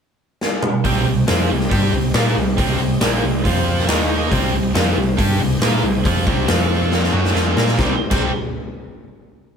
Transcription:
0.41 snare medium
0.63 mid tom medium
0.84 1.05 C2 medium
0.84 1.05 C3 medium
0.84 1.06 G3 loud
0.84 1.06 C4 loud
0.84 3.43 C4 medium
0.84 3.43 G4 medium
0.84 3.43 D#5 medium
0.84 kick medium
0.84 open hi-hat medium
1.07 1.27 C2 medium
1.07 1.24 C3 medium
1.07 1.24 G3 medium
1.28 1.49 F2 medium
1.28 1.49 F3 medium
1.28 1.49 C4 medium
1.28 1.50 F4 loud
1.28 snare loud
1.28 open hi-hat medium
1.51 1.71 C2 medium
1.51 1.67 C3 medium
1.51 1.68 G3 medium
1.60 snare soft
1.70 1.92 G2 medium
1.70 1.92 G3 medium
1.70 1.92 D4 medium
1.70 1.93 G4 loud
1.70 kick loud
1.70 open hi-hat medium
1.92 2.13 C2 medium
1.92 2.10 C3 medium
1.92 2.10 G3 medium
2.14 2.34 A#2 medium
2.14 2.36 A#3 medium
2.14 2.36 F4 loud
2.14 2.36 A#4 loud
2.14 snare loud
2.14 open hi-hat medium
2.36 2.57 C2 medium
2.36 2.53 C3 medium
2.36 2.54 G3 medium
2.57 2.79 C2 medium
2.57 2.78 C3 medium
2.57 2.78 G3 loud
2.57 2.79 C4 loud
2.57 kick loud
2.57 open hi-hat medium
2.79 3.00 C2 medium
2.79 2.97 C3 medium
2.79 2.97 G3 medium
3.01 3.22 A#1 loud
3.01 3.22 A#2 medium
3.01 3.22 F3 medium
3.01 3.23 A#3 loud
3.01 snare loud
3.01 open hi-hat medium
3.22 3.44 C2 medium
3.22 3.40 C3 medium
3.22 3.40 G3 medium
3.44 3.86 F2 medium
3.44 3.87 F3 medium
3.44 3.88 C4 medium
3.44 3.88 F4 medium
3.44 3.88 F4 loud
3.44 3.88 F5 medium
3.44 kick loud
3.44 open hi-hat medium
3.79 snare soft
3.87 4.28 D#2 medium
3.87 4.31 D#3 medium
3.87 4.31 A#3 medium
3.87 4.31 A#3 loud
3.87 4.31 D#4 medium
3.87 4.31 D#4 loud
3.87 4.31 D#5 medium
3.87 snare loud
3.87 open hi-hat medium
4.31 4.52 C2 medium
4.31 4.52 C3 loud
4.31 4.53 G3 loud
4.31 4.54 C4 loud
4.31 6.48 C4 medium
4.31 6.48 G4 medium
4.31 6.48 D#5 medium
4.31 kick loud
4.31 open hi-hat medium
4.53 4.74 C2 medium
4.53 4.71 C3 medium
4.53 4.71 G3 medium
4.75 4.96 F2 medium
4.75 4.96 F3 medium
4.75 4.96 C4 loud
4.75 4.97 F4 loud
4.75 snare loud
4.75 open hi-hat medium
4.96 5.17 C2 medium
4.96 5.14 C3 medium
4.96 5.14 G3 medium
5.17 5.39 G2 medium
5.17 5.39 G3 medium
5.17 5.39 D4 medium
5.17 5.40 G4 medium
5.17 kick loud
5.17 open hi-hat medium
5.39 5.60 C2 medium
5.39 5.58 C3 medium
5.39 5.58 G3 medium
5.61 5.82 A#2 medium
5.61 5.84 A#3 medium
5.61 5.84 F4 loud
5.61 5.84 A#4 loud
5.61 snare loud
5.61 open hi-hat medium
5.83 6.04 C2 medium
5.83 6.01 C3 medium
5.83 6.02 G3 medium
6.05 6.26 F2 medium
6.05 6.26 F3 medium
6.05 6.27 C4 loud
6.05 6.27 F4 medium
6.05 kick loud
6.05 open hi-hat medium
6.26 6.48 C2 medium
6.26 6.47 C3 medium
6.26 6.47 G3 medium
6.26 6.47 C4 loud
6.26 kick loud
6.47 7.10 F2 loud
6.47 7.12 F3 medium
6.47 7.13 C4 loud
6.47 7.11 C4 medium
6.47 7.13 F4 loud
6.47 7.14 F4 medium
6.47 7.14 F5 medium
6.47 snare loud
6.47 open hi-hat medium
6.92 snare medium
7.04 snare medium
7.12 7.34 F#2 medium
7.12 7.33 F#3 medium
7.12 7.78 C4 medium
7.12 7.33 C#4 medium
7.12 7.33 F#4 medium
7.12 7.78 G4 medium
7.12 7.77 D#5 medium
7.25 snare medium
7.33 7.56 F2 medium
7.33 7.56 F3 medium
7.33 7.55 C4 medium
7.33 7.55 F4 loud
7.33 snare medium
7.56 7.77 A#2 medium
7.56 7.78 A#3 medium
7.56 7.78 F4 medium
7.56 7.78 A#4 medium
7.56 snare medium
7.68 snare medium
7.78 7.91 C2 medium
7.78 7.92 C3 medium
7.78 7.92 D#3 loud
7.78 7.93 G3 medium
7.78 8.09 C4 medium
7.78 7.93 C4 loud
7.78 8.09 G4 medium
7.78 7.93 G4 loud
7.78 8.09 D#5 medium
7.78 kick loud
7.78 snare medium
8.11 8.32 C2 medium
8.11 8.29 C3 loud
8.11 8.29 D#3 loud
8.11 8.29 G3 loud
8.11 8.29 C4 loud
8.11 8.29 G4 loud
8.11 kick loud
8.11 crash medium

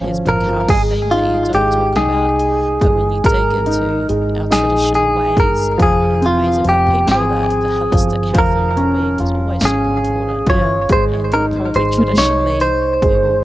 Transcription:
0.00 0.22 G#1 medium
0.00 0.06 F3 medium
0.00 0.22 C#4 medium
0.00 0.64 C#4 medium
0.04 0.25 F3 soft
0.04 mid tom medium
0.26 0.66 G1 medium
0.26 0.46 F3 medium
0.26 0.70 A#4 medium
0.26 closed hi-hat soft
0.26 mid tom medium
0.48 0.68 F3 soft
0.69 1.50 G#1 loud
0.69 1.53 G#3 medium
0.69 0.81 G#4 loud
0.69 kick loud
0.69 closed hi-hat loud
0.69 crash medium
1.11 1.95 D#4 medium
1.11 1.51 F4 medium
1.11 closed hi-hat soft
1.53 1.94 G#1 loud
1.53 2.80 G#3 medium
1.53 1.96 G4 medium
1.53 closed hi-hat soft
1.96 2.77 C2 loud
1.96 3.63 D#4 medium
1.96 3.26 G#4 loud
1.96 snare loud
1.96 closed hi-hat loud
2.39 closed hi-hat medium
2.81 3.22 G1 medium
2.81 3.24 G#3 medium
2.81 kick medium
2.81 closed hi-hat medium
3.24 4.05 G#1 loud
3.24 4.08 G#3 medium
3.24 4.06 A#4 medium
3.24 kick loud
3.24 closed hi-hat medium
3.66 4.49 D#4 medium
3.66 closed hi-hat medium
4.09 4.50 G#1 loud
4.09 5.35 G#3 medium
4.09 closed hi-hat medium
4.50 5.33 A#1 loud
4.50 5.75 D#4 medium
4.50 4.92 G#4 loud
4.50 snare loud
4.50 closed hi-hat medium
4.94 5.39 G#4 medium
4.94 closed hi-hat medium
5.36 5.77 G1 medium
5.36 5.78 G#3 medium
5.36 5.82 A#4 loud
5.36 kick medium
5.36 closed hi-hat medium
5.78 6.61 F1 loud
5.78 6.63 F3 medium
5.78 kick loud
5.78 closed hi-hat loud
5.82 6.25 G#4 loud
6.21 7.05 C4 medium
6.21 closed hi-hat medium
6.26 6.64 F4 medium
6.64 7.05 F1 loud
6.64 7.91 F3 medium
6.64 closed hi-hat medium
6.69 7.06 G4 medium
7.06 7.89 G#1 loud
7.06 8.30 C4 medium
7.06 snare loud
7.06 closed hi-hat loud
7.11 8.38 G#4 loud
7.50 closed hi-hat medium
7.92 8.32 G1 medium
7.92 8.32 F3 medium
7.92 kick medium
7.92 closed hi-hat medium
8.34 9.16 F1 loud
8.34 10.85 F3 medium
8.34 kick loud
8.34 closed hi-hat medium
8.39 9.18 A#4 medium
8.77 9.62 C#4 medium
8.77 closed hi-hat soft
9.18 9.60 F1 medium
9.18 10.47 F4 medium
9.18 closed hi-hat medium
9.61 10.43 G#1 medium
9.61 10.86 C#4 medium
9.61 snare loud
9.61 closed hi-hat loud
9.65 10.49 G#4 loud
10.04 closed hi-hat medium
10.47 10.87 G1 medium
10.47 10.89 F4 medium
10.47 10.88 C#5 medium
10.47 kick medium
10.47 closed hi-hat medium
10.89 11.71 G#1 loud
10.89 11.74 G#3 medium
10.89 11.04 C5 loud
10.89 kick loud
10.89 closed hi-hat medium
11.32 12.17 D#4 medium
11.32 11.45 A#4 medium
11.32 closed hi-hat medium
11.74 12.15 G#1 loud
11.74 13.01 G#3 medium
11.74 12.17 C5 loud
11.74 closed hi-hat medium
12.17 12.98 C2 loud
12.17 13.43 D#4 medium
12.17 12.61 C#5 loud
12.17 snare loud
12.17 closed hi-hat medium
12.60 13.43 C5 loud
12.60 closed hi-hat medium
13.02 13.42 G1 medium
13.02 13.43 G#3 medium
13.02 kick loud
13.02 closed hi-hat medium

